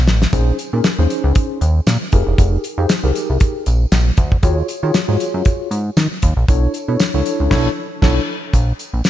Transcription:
0.07 A1, snare, tambourine
0.22 snare
0.33 A#1 C#4 D#4 G#4 C5, kick, closed hi-hat, tambourine
0.59 closed hi-hat, tambourine
0.73 A#2 C#4 D#4 G#4 A#4
0.84 snare, closed hi-hat, tambourine
0.99 D#2 C#4 D#4 G#4 C5
1.10 closed hi-hat, tambourine
1.24 C#2
1.35 kick, closed hi-hat
1.61 D#2, closed hi-hat, tambourine
1.87 A#2, snare, closed hi-hat, tambourine
2.12 F1 D#4 G4 G#4 A#4, kick, closed hi-hat
2.27 E1
2.38 F1, kick, closed hi-hat, tambourine
2.64 closed hi-hat, tambourine
2.78 F2 D#4 G4 G#4 C5
2.89 snare, closed hi-hat, tambourine
3.03 C2 D#4 G4 G#4 A#4
3.15 closed hi-hat, tambourine
3.30 C2
3.40 kick, closed hi-hat, tambourine
3.66 A#1, closed hi-hat, tambourine
3.92 A#1, snare, closed hi-hat, tambourine
4.17 D2, kick, closed hi-hat, tambourine
4.32 kick
4.43 D#2 F4 F#4 G#4 C#5, kick, closed hi-hat, tambourine
4.68 closed hi-hat, tambourine
4.83 D#3 F4 F#4 G#4 C#5
4.94 snare, closed hi-hat, tambourine
5.08 G#2 F4 F#4 G#4 C#5
5.20 closed hi-hat, tambourine
5.34 F#2
5.45 kick, closed hi-hat, tambourine
5.71 G#2, closed hi-hat, tambourine
5.97 D#3, snare, closed hi-hat, tambourine
6.22 D#2, kick, closed hi-hat, tambourine
6.37 A#1
6.48 B1 D4 E4 A4 C#5, kick, closed hi-hat, tambourine
6.74 closed hi-hat, tambourine
6.88 B2 D4 E4 A4 C#5
6.99 snare, closed hi-hat, tambourine
7.14 C#2 D4 E4 A4 C#5
7.26 closed hi-hat, tambourine
7.40 C#2
7.50 B1 D4 E4 A4 C#5, kick, snare, crash
8.02 B1 D4 E4 A4 C#5, kick, snare, crash
8.53 A#1, kick, closed hi-hat, tambourine
8.79 closed hi-hat, tambourine
8.93 A#1
9.04 snare, closed hi-hat, tambourine

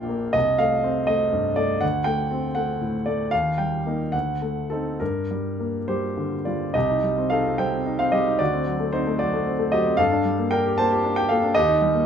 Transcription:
Already playing: A#1 A#2 A#3 D4 D5 F5 G5
0.09 A#3
0.33 C2 D#5
0.58 A3 F5
0.84 C4
1.07 A3 D#5
1.32 G2
1.56 A3 D5
1.81 D2 F#5
2.04 A3 G5
2.31 C4
2.55 A3 F#5
2.81 A2
3.06 A3 D5
3.31 D#2 F5
3.58 G3 G5
3.86 A#3 D#4
4.12 D2 F#5
4.42 A3
4.70 C4 D#4 A4
5.00 G2 A#4
5.31 G3
5.60 A#3
5.88 G3 G4 C5
6.17 D3
6.45 G3 F4 D5
6.74 C2 G4 D#5
6.89 D#4
7.04 G3
7.18 C4
7.30 D#4 A4 F5
7.45 C4
7.58 G3 C5 G5
7.73 C4
7.86 D#4
7.99 C4 F5
8.12 G3 G4 D#5
8.27 D#4
8.39 D2 F#4 D5
8.53 C4
8.66 F#3
8.80 A3
8.93 C4 D#4 C5
9.07 A3
9.19 F#3 F#4 D5
9.33 A3
9.46 C4
9.59 A3
9.72 F#3 G4 D#5
9.86 C4
9.97 G2 A4 F5
10.12 D4
10.25 G3
10.39 A#3
10.51 D4 A#4 G5
10.66 G4
10.78 A#3 C5 A5
10.92 G4
11.04 D4
11.16 G4 G5
11.29 A#3 A4 F5
11.43 D4
11.55 D#2 G4 D#5
11.69 D#4
11.82 G3
11.94 A#3

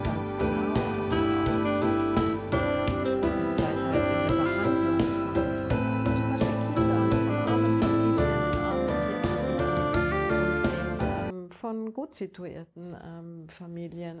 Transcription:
Already playing: G1 G2 A3 G4 A4 B4 G5 B5 D6
0.04 G2 D3 A3 B3 D4 G4, kick, closed hi-hat
0.39 G2 D3 A3 B3 D4 G4 B4, closed hi-hat, floor tom
0.75 G1 G2 D3 A3 B3 D4 G4 B4, kick, snare, closed hi-hat
1.10 G1 A3 B3 D4 E4 G4 B4, closed hi-hat, floor tom
1.29 closed hi-hat
1.45 G1 A3 B3 D4 G4 B4, kick, closed hi-hat
1.65 D4
1.81 G1 A3 B3 D4 E4 G4 B4, closed hi-hat
2.00 closed hi-hat
2.16 G1 A3 E4 G4 A4, kick, snare, closed hi-hat
2.51 G1 G2 G3 C4 D4 E4 G4 C5 E5 G5 E6, closed hi-hat, floor tom
2.87 G2 E3 G3 C4 E4 G4, kick, closed hi-hat
3.05 C4
3.22 G2 E3 G3 B3 C4 E4 G4 E5, closed hi-hat, floor tom
3.58 G1 G2 E3 G3 C4 E4 G4 C5, kick, snare, closed hi-hat
3.76 C4
3.93 G1 G3 C4 D4 E4 G4 C5, closed hi-hat, floor tom
4.28 G1 G3 C4 E4 G4 C5, kick, closed hi-hat
4.46 F4
4.64 G1 G3 C4 E4 G4 C5, closed hi-hat
4.83 closed hi-hat
4.99 G1 G3 E4 B4, kick, snare, closed hi-hat
5.34 G1 G3 C4 E4 G4 C5, closed hi-hat, floor tom
5.70 A1 A2 E3 A3 C4 E4 A4 B4 B5, kick, closed hi-hat
6.05 A2 E3 A3 C4 E4 B4, closed hi-hat, floor tom
6.40 A1 A2 E3 A3 C4 E4 B4 D5, kick, snare, closed hi-hat
6.76 A1 A3 C4 E4 G4 B4, closed hi-hat, floor tom
6.94 closed hi-hat
7.11 A1 A3 C4 E4 B4, kick, closed hi-hat
7.29 D4
7.46 A1 A3 C4 E4 B4, closed hi-hat
7.65 closed hi-hat
7.81 A1 A3 C4 E4 D5, kick, snare, closed hi-hat
8.17 D2 D3 A3 D4 F4 A4 D5 F5 D6, closed hi-hat, floor tom
8.52 D3 F3 D4 F4 A4, kick, closed hi-hat
8.72 C4
8.87 D3 F3 A3 B3 D4 F4 A4 D5, closed hi-hat, floor tom
9.23 D2 D3 F3 A3 D4 F4 A4 D5, kick, snare, closed hi-hat
9.42 C4
9.58 D2 A3 D4 F4 A4 C5, closed hi-hat, floor tom
9.77 closed hi-hat, floor tom
9.93 D2 F3 A3 D4 F4 A4 D5, kick, closed hi-hat
10.12 G4
10.29 D2 A3 D4 F4 A4 D5, closed hi-hat
10.64 D2 A3 F4 C5, kick, snare, closed hi-hat
10.99 G1 G2 A3 B3 D4 G4 B4 D5 G5 B5, closed hi-hat, floor tom

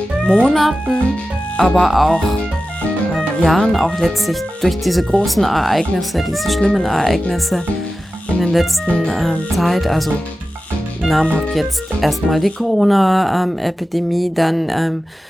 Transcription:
0.10 A#1 D#5, bombo low, cowbell, high conga, low conga, long guiro
0.40 C#2 C#4 F4 A#4 F5, bombo rim, high conga, short guiro
0.56 G#5, high conga, short guiro
0.70 C#2, cowbell, high conga, low conga, long guiro
0.86 G#5, bombo rim
1.01 C#2 C#4 F4 A#4 A#5, bombo low, bombo rim, high conga, low conga, short guiro
1.17 short guiro
1.30 G#1 G#5, bombo low, cowbell, high conga, long guiro
1.61 C2 C4 D#4 G#4, bombo rim, high conga, short guiro
1.77 high conga, short guiro
1.92 C2, cowbell, high conga, low conga, long guiro
2.07 A#5, bombo rim, high conga
2.21 C2 C4 D#4 G#4 G#5, bombo low, bombo rim, high conga, low conga, low timbale, short guiro
2.37 F5, short guiro
2.51 D#2 A#5, bombo low, cowbell, high conga, long guiro
2.69 F5
2.81 G2 A#3 D#4 G4 D#5, bombo rim, high conga, short guiro
2.97 C5, high conga, high timbale, short guiro
3.09 cowbell, high conga, long guiro
3.13 G2 D#5
3.27 C5, bombo rim, high timbale
3.39 G2 A#3, bombo low, bombo rim, low conga, low timbale, short guiro
3.43 D#4 G4 B4
3.50 low conga
3.58 C5, low conga, low timbale, short guiro
3.69 F2, bombo low, low conga, long guiro
3.74 F5, high conga
3.88 D#5
4.03 G#2 C4 F4 G#4, bombo rim, high conga, short guiro
4.17 D#5, high conga, short guiro
4.32 G#2 C5, long guiro
4.48 A#4, bombo rim
4.64 C2 C4 F4 G#4, bombo low, bombo rim, high conga, short guiro
4.79 A#4, short guiro
4.94 A#1, bombo low, high conga, long guiro
5.24 C#2 C#4 F4 A#4, bombo rim, high conga, short guiro
5.39 high conga, short guiro
5.55 C#2, high conga, long guiro
5.71 bombo rim, high conga
5.85 C#2 C#4 F4 G4, bombo low, bombo rim, high conga, short guiro
6.00 short guiro
6.15 G#1 F5, bombo low, high conga, long guiro
6.32 D#5
6.45 C2 C4 D#4 G#4, bombo rim, high conga, short guiro
6.61 short guiro
6.77 C2 C5, high conga, long guiro
6.92 A#4, bombo rim
7.07 C2 C4 D#4 G#4, bombo low, bombo rim, high conga, short guiro
7.23 A#4, short guiro
7.37 D#2, bombo low, high conga, long guiro
7.67 G2 A#3 D#4 G4, bombo rim, high conga, short guiro
7.83 short guiro
7.98 G2, high conga, long guiro
8.13 bombo rim, high conga
8.28 G2 A#3 D#4 A#4, bombo low, bombo rim, high conga, short guiro
8.44 short guiro
8.59 F2 F5, bombo low, high conga, high timbale, long guiro
8.77 D#5
8.89 G#2 C4 F4 G#4, bombo rim, high conga, high timbale, short guiro
9.05 D#5, high timbale, short guiro
9.19 G#2 C5, high conga, high timbale, long guiro
9.36 A#4, high conga
9.50 G#2 C4 F4 G4 G#4, bombo low, bombo rim, high conga, high timbale, low timbale, short guiro
9.65 A#4, high timbale, short guiro
9.80 A#1, bombo low, high timbale, long guiro
10.10 C#2 C#4 F4 A#4, bombo rim, high conga, high timbale, short guiro
10.25 high timbale, short guiro
10.40 C#2, high conga, high timbale, long guiro
10.56 bombo rim
10.70 A#1 C#4 F4 A#4, bombo low, bombo rim, high conga, high timbale, low timbale, short guiro
10.86 high timbale, short guiro
11.01 G#1 F5, bombo low, high conga, high timbale, long guiro
11.17 D#5
11.31 C2 C4 D#4 G#4, bombo rim, high conga, high timbale, short guiro
11.46 D#5, high timbale, short guiro
11.60 C2 C5, high conga, high timbale, long guiro
11.76 A#4
11.92 C2 C4 D#4 F4 G#4, bombo low, bombo rim, high conga, high timbale, low timbale, short guiro
12.07 G4, high timbale, short guiro
12.21 D#2 A#3 D#4 G4 A#4, bombo low, low conga, high timbale, long guiro

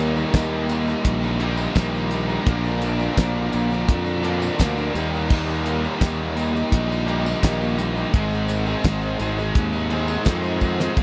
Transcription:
Already playing: D#2 D#3 G3 A#3 D#4 G4 A#4 D#5
0.00 A#3 D#4 G4
0.16 G3 A#3 D#4 G4 A#4, tambourine
0.33 D#2 D#3 G3 A#3 D#4 G4, kick, snare, closed hi-hat, tambourine
0.37 A#4
0.68 G3 A#3 D#4 G4 A#4, closed hi-hat, tambourine
0.86 A#3 D#4 G4, muted overdriven electric guitar stroke, snare, tambourine
1.04 A#1, kick, closed hi-hat, tambourine
1.22 A#3 D#4 G4, tambourine
1.40 D#3 G3 A#3 D#4 G4 A#4, closed hi-hat
1.57 muted overdriven electric guitar stroke, tambourine
1.75 A#1 D#3 G3 A#3 D#4 G4 A#4, kick, snare, closed hi-hat, tambourine
1.93 A#3 D#4 G4 A#4, tambourine
1.97 G3
2.11 G3 A#3 D#4 G4 A#4, closed hi-hat, tambourine
2.28 G3 A#3 D#4 G4 A#4, tambourine
2.46 A#1 A#2 D3 F3 A#3 D4 F4 A#4 D5, kick, closed hi-hat
2.64 snare, tambourine
2.81 F3 A#3 D4 A#4, closed hi-hat, tambourine
2.98 F3 A#3 D4 F4 A#4, tambourine
3.16 A#1 A#2 D3 F3 A#3 D4 A#4, kick, snare, closed hi-hat, tambourine
3.21 F4
3.51 A#1 F3 A#3 D4 A#4, closed hi-hat, tambourine
3.56 F4
3.70 F3 A#3 D4 A#4, muted overdriven electric guitar stroke, snare, tambourine
3.89 F2, kick, closed hi-hat, tambourine
4.05 F3 A#3 D4 A#4, tambourine
4.22 A#2 D3 F3 A#3 D4 F4 A#4, closed hi-hat
4.42 muted overdriven electric guitar stroke, tambourine
4.57 D2 A#2 D3 F3 A#3 D4 A#4, kick, snare, closed hi-hat, tambourine
4.61 F4
4.75 F3 A#3 D4 F4 A#4, tambourine
4.93 D#2 D#3 G3 A#3 D#4 G4 D#5, closed hi-hat, tambourine
4.97 A#4
5.11 G3 A#3 D#4 G4 A#4, tambourine
5.28 D#3 G3 A#3 D#4 A#4, kick, crash
5.33 G4
5.49 tambourine
5.64 G3 A#3 D#4 G4, closed hi-hat, tambourine
5.82 G3 A#3 D#4 G4 A#4, tambourine
5.99 D#2 D#3 G3 A#3 D#4 G4 A#4, kick, snare, closed hi-hat, tambourine
6.35 G3 A#3 D#4 G4 A#4, closed hi-hat, tambourine
6.53 A#3 D#4 G4, muted overdriven electric guitar stroke, snare, tambourine
6.72 A#1 D#3 G3 A#3 D#4, kick, closed hi-hat, tambourine
6.88 A#3 D#4 G4, tambourine
7.06 G3 A#3 D#4 G4 A#4, closed hi-hat
7.10 D#3 G3
7.25 muted overdriven electric guitar stroke, tambourine
7.42 A#1 D#3 G3 A#3 D#4 G4 A#4, kick, snare, closed hi-hat, tambourine
7.59 G3 A#3 D#4 G4 A#4, tambourine
7.77 G3 A#3 D#4 G4, closed hi-hat, tambourine
7.81 A#4
7.94 A#3 D#4 G4 A#4, tambourine
7.98 G3 G4
8.12 G#1 G#2 D#3 G#3 C4 D#4 G#4 D#5, kick, closed hi-hat, tambourine
8.17 C5
8.31 snare, tambourine
8.48 G#3 C4 D#4 G#4, closed hi-hat, tambourine
8.66 C4 D#4 G#4 C5, tambourine
8.84 G#1 G#3 C4 D#4 G#4 C5, kick, snare, closed hi-hat, tambourine
9.01 tambourine
9.19 G#1 G#3 C4 D#4 G#4, closed hi-hat, tambourine
9.23 C5
9.36 C4 D#4 G#4, muted overdriven electric guitar stroke, snare, tambourine
9.55 D#2, kick, closed hi-hat, tambourine
9.72 C4 D#4 G#4, tambourine
9.90 G#2 D#3 G#3 C4 D#4 G#4, closed hi-hat, tambourine
9.94 C5
10.08 muted overdriven electric guitar stroke, tambourine
10.25 F2 G#2 D#3 G#3 C4 D#4 G#4 C5, kick, snare, closed hi-hat, tambourine
10.42 C4 D#4 G#4 C5, tambourine
10.61 G#3 C4 D#4 G#4 C5, kick, tambourine
10.78 D#4 G#4 C5, snare, tambourine
10.83 C4
10.96 A#1 A#2 D3 F3 A#3 D4 E4 F4, kick, closed hi-hat

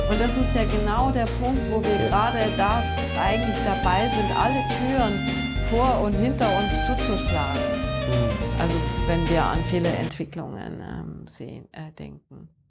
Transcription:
Already playing: F1 D5
0.11 F3 G#3 A#3 D4 F4 A#4 F5, snare, hi-hat pedal
0.28 C4 D#5
0.40 F1 F3 C4 D#4 G#4, brush sweep, kick
0.58 snare
0.68 F3 C4 D#4 G#4, snare, hi-hat pedal
0.97 A#1 F3 G#3 D4 F4 A#4, brush sweep, kick
1.25 F3 G#3 D4 F4 A#4, snare, hi-hat pedal
1.43 snare
1.54 D#2 D#3 A#3 C#4 G4 A#4, brush sweep, kick
1.83 D#3 A#3 C#4 D#4 G4 A#4 G5, snare, hi-hat pedal
2.00 snare
2.11 A#1 D#3 A#3 C#4 D#4 G4 A#4 G5, brush sweep, kick
2.40 D#3 A#3 C#4 G4 A#4 D#5, snare, hi-hat pedal
2.57 snare
2.68 E2 E3 A#3 C#4 G4 G5, brush sweep, kick
2.97 E3 A#3 C#4 G4 C#5, snare, hi-hat pedal
3.15 C#4 E5
3.26 A#1 E3 A#3 C#4 G4, brush sweep, kick
3.43 C#4 G5
3.54 E3 A#3 C#4 G4, snare, hi-hat pedal
3.72 snare
3.82 A#1 F3 G#3 D4 F4 A#4 A#5, brush sweep, kick
4.00 D4 G5
4.11 F3 G#3 D4 F4 A#4 G#5, snare, hi-hat pedal
4.29 G4 A#5, snare
4.40 F1 F3 G#3 D4 F4 A#4 G#5, brush sweep, kick
4.69 F3 G#3 D4 F4 A#4 G5, snare, hi-hat pedal
4.87 snare
4.98 D2 D3 F3 C4 D4 G#4 F5, brush sweep, kick
5.26 D3 F3 C4 D4 G#4, snare, hi-hat pedal
5.55 G1 F3 B3 D#4 G4, brush sweep, kick
5.66 snare
5.75 snare
5.83 F3 B3 D#4 G4, snare, hi-hat pedal
6.11 C2 C3 G3 A#3 D#4 G4, brush sweep, kick
6.40 C3 G3 A#3 D#4 G4 G5, snare, hi-hat pedal
6.58 snare
6.69 G1 C3 G3 A#3 D#4 G4 G5, brush sweep, kick
6.97 C3 G3 A#3 C4 D#4 G4 D#5, snare, hi-hat pedal
7.25 F2 F3 C4 D#4 A4 F5, brush sweep, kick
7.54 F3 A3 C4 D#4 A4 D5, snare, hi-hat pedal
7.74 C4 D#5
7.83 C2 F3 C4 D#4 A4, brush sweep, kick
8.01 A3 D5
8.12 F3 C4 D#4 A4, snare, hi-hat pedal
8.29 G3 C5, snare
8.40 A#1 F3 G#3 D4 F4 A#4, brush sweep, kick
8.58 snare
8.69 F3 G#3 D4 F4 A#4, snare, hi-hat pedal
8.86 snare
8.97 F1 F3 G#3 D4 F4 A#4, brush sweep, kick
9.25 F3 G#3 D4 F4 A#4, snare, hi-hat pedal
9.54 A#1 F3 G#3 D4 F4 A#4, brush sweep, kick
9.83 F3 G#3 D4 F4 A#4, snare, hi-hat pedal
10.01 snare

